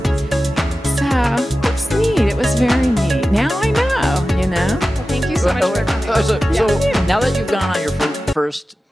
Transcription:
0.04 C#2 C#3 E3 G#3 C#4 E4 G#4 C#5, kick, shaker
0.18 closed hi-hat, shaker
0.31 C#2 C#4 E4 G#4 C#5, open hi-hat, shaker
0.45 closed hi-hat, shaker
0.57 E2 C#4 E4 G#4 C#5 E5, kick, snare, clap, shaker
0.71 closed hi-hat, shaker
0.84 C#2 C#4 E4 G#4 E5, open hi-hat, shaker
0.98 C#5, closed hi-hat, shaker
1.11 C#4 E4 G#4 C#5, kick, shaker
1.24 C#3, clap, closed hi-hat, shaker
1.37 C#4 E4 G#4 C#5, open hi-hat, shaker
1.50 C#2, closed hi-hat, shaker
1.64 C#4 E4 G#4 C#5, kick, snare, clap, shaker
1.77 closed hi-hat, shaker
1.90 G#1 C#4 E4 G#4 B4, open hi-hat, shaker
2.04 closed hi-hat, shaker
2.17 C#2 C#4 E4 F#4 G#4 C#5, kick, shaker
2.30 closed hi-hat, shaker
2.43 C#2 C#4 E4 G#4 C#5 D#5, open hi-hat, shaker
2.57 closed hi-hat, shaker
2.70 E2 C#4 E4 G#4 C#5 E5, kick, snare, clap, shaker
2.83 closed hi-hat, shaker
2.96 C#2 C#4 E4 G#4 E5, open hi-hat, shaker
3.10 C#5, closed hi-hat, shaker
3.23 C#4 E4 G#4 C#5, kick, shaker
3.36 C#3, clap, closed hi-hat, shaker
3.50 C#4 E4 G#4 C#5, open hi-hat, shaker
3.63 C#2, closed hi-hat, shaker
3.76 C#4 E4 G#4 C#5, kick, snare, clap, shaker
3.90 closed hi-hat, shaker
4.03 C#2 C#4 E4 G#4 C#5, open hi-hat, shaker
4.16 closed hi-hat, shaker
4.29 F#1 F#3 A3 C#4 F#4 A4 C#5, kick, shaker
4.43 closed hi-hat, shaker
4.56 F#1 C#4 F#4 A4 B4 C#5, open hi-hat, shaker
4.69 closed hi-hat, shaker
4.82 G#1 C#4 F#4 A4 C#5 E5, kick, snare, clap, shaker
4.96 closed hi-hat, shaker
5.09 F#1 C#4 F#4 A4 C#5, open hi-hat, shaker
5.22 C#5, closed hi-hat, shaker
5.35 C#4 F#4 A4 E5, muted fingered electric bass stroke, kick, shaker
5.48 F#2, clap, closed hi-hat, shaker
5.62 C#4 F#4 A4 C#5, open hi-hat, shaker
5.75 G#1, closed hi-hat, shaker
5.88 C#4 F#4 A4 C#5, kick, snare, clap, shaker
6.02 closed hi-hat, shaker
6.15 C#2 C#4 F#4 A4 C#5, open hi-hat, shaker
6.28 closed hi-hat, shaker
6.41 F#1 C#4 F#4 A4 C#5, kick, shaker
6.55 closed hi-hat, shaker
6.68 F#1 C#4 F#4 A4 C#5 D#5, open hi-hat, shaker
6.82 closed hi-hat, shaker
6.94 G#1 C#4 F#4 A4 C#5 E5, kick, snare, clap, shaker
7.08 closed hi-hat, shaker
7.21 F#1 C#4 F#4 A4 C#5, open hi-hat, shaker
7.35 C#5, closed hi-hat, shaker
7.48 C#4 F#4 A4 C#5, muted fingered electric bass stroke, shaker
7.61 F#2, clap, closed hi-hat, shaker
7.74 C#4 F#4 A4 C#5 E5, open hi-hat, shaker
7.88 F#1, closed hi-hat, shaker
8.01 C#4 F#4 A4 C#5, snare, clap, shaker
8.14 closed hi-hat, shaker
8.28 G#1 C#4 F#4 A4 C#5, open hi-hat, shaker

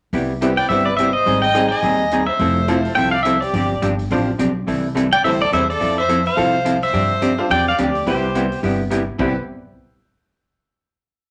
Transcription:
0.13 C2 C3 G3 B3 E4 G4, kick, open hi-hat
0.41 C3 G3 B3 C4 E4 G4 B4, closed hi-hat
0.57 D5 G5, open hi-hat
0.69 G1 C3 G3 B3 E4 G4 C5 E5, kick, open hi-hat
0.85 B4 D5
0.97 C3 G3 B3 E4 G4 C5 E5, closed hi-hat
1.13 C5 D#5
1.26 G#1 D#3 G3 C4 D#4 G#4, kick, open hi-hat
1.42 D#5 G5
1.54 D#3 G3 C4 D#4 G4 G#4 C5, closed hi-hat
1.69 D#5 G#5, open hi-hat
1.83 D#2 D#3 G3 C4 D#4 G#4, kick, open hi-hat
2.11 D#3 G3 C4 D#4 G#4, closed hi-hat
2.27 C5 E5
2.39 F1 F3 C4 E4 A4, kick, open hi-hat
2.68 F3 C4 E4 F4 A4 C5, closed hi-hat
2.85 open hi-hat
2.95 C2 F3 C4 E4 A4 E5 G5, kick, open hi-hat
3.11 D5 F5
3.23 F3 C4 E4 A4 C5 E5, closed hi-hat
3.41 G4 D5, open hi-hat
3.53 G1 C3 F3 C4 D4 G4, kick, open hi-hat
3.82 G1 C3 F3 C4 D4 G4, closed hi-hat
3.99 open hi-hat
4.10 A1 C3 F3 C4 D4 F4 G4 C5, kick, open hi-hat
4.38 B1 C3 F3 C4 D4 G4, closed hi-hat
4.67 C2 C3 E3 G3 C4 E4 A4, kick, open hi-hat
4.95 C3 E3 G3 C4 E4 A4, closed hi-hat
5.13 D5 G5
5.23 D2 C3 E3 G3 C4 E4 G4 A4 C5 E5, kick, open hi-hat
5.42 A4 D5
5.52 E2 C3 E3 G3 C4 E4 A4 C5 E5, closed hi-hat
5.70 A4 D5, open hi-hat
5.80 F2 F3 C4 E4 A4, kick, open hi-hat
5.98 C5 E5
6.09 F3 C4 E4 A4, closed hi-hat
6.26 C5 F5, open hi-hat
6.36 C2 F3 C4 E4 F4 A4 C5, kick, open hi-hat
6.65 F3 C4 E4 A4, closed hi-hat
6.82 C5 E5, open hi-hat
6.93 G2 C3 F3 C4 D4 G4, kick, open hi-hat
7.21 C3 F3 C4 D4 G4, closed hi-hat
7.38 D4 F4 G4 C5
7.50 E2 C3 F3 C4 D4 G4 D5 G5, kick, open hi-hat
7.68 D5 F5
7.78 D2 C3 F3 C4 D4 G4 D5, closed hi-hat
7.95 open hi-hat
8.06 C2 C3 G3 B3 C4 E4 G4 B4 C5, kick, open hi-hat
8.35 C3 G3 B3 E4 G4, closed hi-hat
8.52 open hi-hat
8.63 G1 C3 G3 B3 E4 G4, kick, open hi-hat
8.90 C3 G3 B3 E4 G4, closed hi-hat
9.18 C2 C3 G3 B3 C4 E4 G4 B4, kick

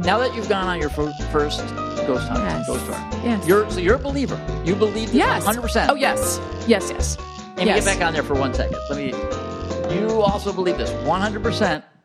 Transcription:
Already playing: F5
0.03 F2 C3 D#3 A3 C4 F4, cowbell, high conga, long guiro, maracas
0.23 high conga, maracas
0.42 C3 D#3 A3 C4 F4, cowbell, high conga, short guiro, maracas
0.61 A1 A3 C4 F4, cowbell, short guiro, maracas
0.80 D2 F#5, muted steel-string acoustic guitar stroke, cowbell, high conga, long guiro, maracas
0.90 D2 D#5
1.00 D3, cowbell, high conga, maracas
1.06 F#5
1.19 A1 D3 A3 C4 F#4 G5, cowbell, high conga, short guiro, maracas
1.38 A3 C4 F#4 F#5, cowbell, high conga, short guiro, maracas
1.58 G1 D3 F3 A#3 D4 G4 F5, cowbell, high conga, long guiro, maracas
1.77 D#5, maracas
1.96 D3 F3 A#3 D4 G4 D5, cowbell, high conga, short guiro, maracas
2.15 G1 A#3 D4 G4 F5, high conga, low conga, short guiro, maracas
2.34 C2 D#5, muted steel-string acoustic guitar stroke, cowbell, high conga, long guiro, maracas
2.45 C2
2.53 C3 E5, high conga, maracas
2.72 D#2 C3 D#3 G3 D4 G4 F5, cowbell, high conga, short guiro, maracas
2.92 G3 D4 G4 A5, cowbell, high conga, short guiro, maracas
3.11 F2 C3 D#3 A3 C4 F4, cowbell, high conga, long guiro, maracas
3.31 high conga, maracas
3.49 C3 D#3 A3 C4 F4, cowbell, high bongo, short guiro, maracas
3.69 A1 A3 C4 F4, cowbell, high bongo, high conga, short guiro, maracas
3.89 D2, muted steel-string acoustic guitar stroke, cowbell, low bongo, low conga, long guiro, maracas
3.99 D2
4.08 D2, cowbell, low bongo, low conga, maracas
4.28 C2 D3 A3 C4 F#4, cowbell, low bongo, low conga, short guiro, maracas
4.46 A1 A3 C4 F#4, cowbell, low bongo, low conga, short guiro, maracas
4.66 G1 D3 F3 A#3 D4 G4, cowbell, long guiro, maracas
4.86 G4, high conga, maracas
4.95 G1
5.06 cowbell, high conga, short guiro, maracas
5.24 G2 F3 A#3 D4 G4 D#5, high conga, low conga, short guiro, maracas
5.44 C2 C5, muted steel-string acoustic guitar stroke, cowbell, high conga, low conga, long guiro, maracas
5.63 C2 D#5, high conga, maracas
5.84 cowbell, high conga, short guiro, maracas
6.02 D#3 G3 D4 G4 C5, cowbell, high conga, short guiro, maracas
6.11 A1
6.21 F2 C3 D#3 A3 C4 D#4 F4, cowbell, high conga, long guiro, maracas
6.42 high conga, maracas
6.51 F2
6.60 C5, cowbell, high conga, short guiro, maracas
6.80 D#2 D#3 A3 C4 D4 F4, cowbell, short guiro, maracas
6.99 D2, muted steel-string acoustic guitar stroke, cowbell, high conga, long guiro, maracas
7.18 D2 F#4, cowbell, high conga, maracas
7.38 cowbell, high conga, short guiro, maracas
7.56 A3 C4 F#4 D5, cowbell, high conga, short guiro, maracas
7.67 C2
7.76 G1 D3 F3 A#3 D4 G4, cowbell, high conga, long guiro, maracas
7.96 G4, high conga, maracas
8.05 G1
8.16 cowbell, high conga, short guiro, maracas
8.34 G2 F3 A#3 D4 G4 D#5, high conga, low conga, short guiro, maracas
8.53 C2 C5, muted steel-string acoustic guitar stroke, cowbell, high conga, long guiro, maracas
8.73 C2 D#5, high conga, maracas
8.92 cowbell, high conga, short guiro, maracas
9.12 D#3 G3 D4 G4 C5, cowbell, high conga, short guiro, maracas
9.22 D#2
9.30 F2 C3 D#3 A3 C4 D#4 F4, cowbell, high conga, long guiro, maracas
9.51 maracas
9.61 F2
9.70 C5, cowbell, high bongo, high conga, short guiro, maracas
9.84 high bongo
9.89 D#3 F3 A3 C4 D4 F4, cowbell, short guiro, maracas
9.96 high bongo
10.09 D2, muted steel-string acoustic guitar stroke, cowbell, high conga, long guiro, maracas
10.28 D2 F#4, cowbell, high conga, maracas
10.34 low bongo
10.47 cowbell, high conga, short guiro, maracas
10.60 low bongo
10.66 A3 C4 F#4 D5, cowbell, high conga, short guiro, maracas
10.72 low bongo
10.76 C2
10.85 G1 D3 F3 A#3 D4 G4, cowbell, high conga, long guiro, maracas
11.05 G4, high conga, maracas
11.15 G1
11.24 cowbell, high conga, short guiro, maracas
11.43 G2 F3 A#3 D4 G4 D#5, high conga, low conga, short guiro, maracas
11.63 C2 C5, muted steel-string acoustic guitar stroke, cowbell, high conga, long guiro, maracas

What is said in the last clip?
now that you've gone on your fir- first ghost hunt, Yes. ghost tour, Yes. you're so you're a believer. You believe this Yes. 100. percent Oh yes. Yes. Yes. And yes. get back on there for one second. Let me. You also believe this 100 percent